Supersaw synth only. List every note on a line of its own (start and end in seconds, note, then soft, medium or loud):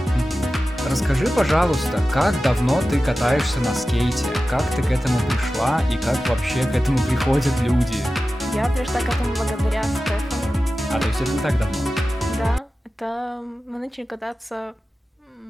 0.07 0.29 D#4 loud
0.43 0.65 D#4 loud
0.78 0.93 D#4 loud
1.02 1.17 F#4 medium
1.26 1.48 D#4 loud
1.62 1.84 G#4 medium
1.97 2.20 F#4 loud
2.33 2.55 G#4 medium
2.69 2.84 F#4 medium
2.93 3.07 A4 medium
3.16 3.38 G#4 loud
3.52 3.74 B4 medium
3.88 4.10 F#4 loud
4.24 4.46 G#4 medium
4.59 4.74 F#4 medium
4.83 4.98 A4 medium
5.07 5.29 G#4 loud
5.43 5.65 B4 medium
5.78 6.00 D#4 loud
6.14 6.36 D#4 medium
6.50 6.65 D#4 loud
6.73 6.88 F#4 medium
6.97 7.20 D#4 loud
7.33 7.55 B3 medium
7.69 7.91 E4 loud
8.05 8.27 F#4 medium
8.40 8.55 E4 medium
8.64 8.79 G#4 medium
8.88 9.10 F#4 loud
9.24 9.46 G#4 loud
9.59 9.81 C#4 loud
9.95 10.17 D#4 medium
10.31 10.46 C#4 medium
10.54 10.69 E4 medium
10.78 11.00 D#4 loud
11.14 11.36 F#4 loud
11.50 11.72 E4 loud
11.86 12.08 F#4 loud
12.21 12.36 E4 medium
12.45 12.58 G#4 medium